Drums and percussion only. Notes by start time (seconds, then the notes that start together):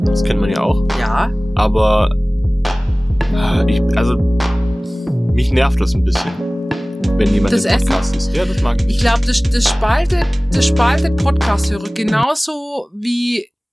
0.91 clap
2.66 clap
3.21 cross-stick
4.41 clap
6.16 clap
6.27 cross-stick
6.71 cross-stick
7.04 closed hi-hat
7.26 open hi-hat
7.48 closed hi-hat
7.69 closed hi-hat
7.92 clap, closed hi-hat
8.13 closed hi-hat
8.35 closed hi-hat
8.58 closed hi-hat
8.79 closed hi-hat
9.01 closed hi-hat, open hi-hat
9.08 closed hi-hat
9.16 closed hi-hat
9.23 closed hi-hat
9.45 closed hi-hat
9.67 clap, closed hi-hat
10.10 closed hi-hat
10.22 cross-stick
10.33 closed hi-hat
10.54 closed hi-hat
10.76 open hi-hat
10.98 closed hi-hat
11.20 closed hi-hat
11.42 clap, closed hi-hat
11.64 closed hi-hat
11.85 closed hi-hat
12.08 closed hi-hat